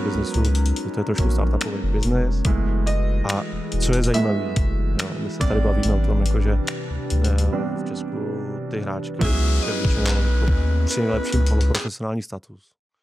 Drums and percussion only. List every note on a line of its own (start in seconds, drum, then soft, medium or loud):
0.34 closed hi-hat medium
0.45 closed hi-hat soft
0.55 closed hi-hat medium
0.66 closed hi-hat soft
0.76 closed hi-hat medium
1.18 kick medium
1.18 closed hi-hat medium
1.61 finger snap loud
1.61 closed hi-hat medium
2.03 closed hi-hat medium
2.45 kick loud
2.45 closed hi-hat medium
2.87 closed hi-hat medium
3.29 finger snap loud
3.29 closed hi-hat medium
3.72 closed hi-hat medium
3.82 closed hi-hat medium
3.93 closed hi-hat soft
4.04 closed hi-hat medium
4.14 closed hi-hat medium
4.56 kick medium
4.56 closed hi-hat medium
4.99 finger snap loud
4.99 closed hi-hat medium
5.41 kick loud
5.41 closed hi-hat medium
5.83 closed hi-hat medium
6.26 closed hi-hat medium
6.67 finger snap loud
6.67 closed hi-hat medium
7.10 closed hi-hat medium
7.24 closed hi-hat soft
7.38 closed hi-hat medium
9.21 kick loud
9.21 closed hi-hat medium
9.85 kick medium
10.06 clap loud
10.06 closed hi-hat medium
10.48 kick medium
10.91 closed hi-hat medium
11.32 closed hi-hat medium
11.46 closed hi-hat medium
11.61 closed hi-hat soft
11.75 clap loud
11.75 closed hi-hat medium